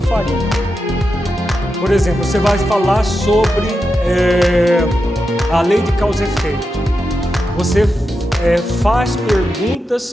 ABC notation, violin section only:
X:1
M:4/4
L:1/8
Q:1/4=123
K:Fm
V:1 name="Violin section"
c B2 A2 F2 F | G4- G c e d- | d c2 B2 B2 G- | G A G F4 z |
[K:Bbdor] z8 |]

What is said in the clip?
faria. Por exemplo, você vai falar sobre é, a lei de causa e efeito. Você é, faz perguntas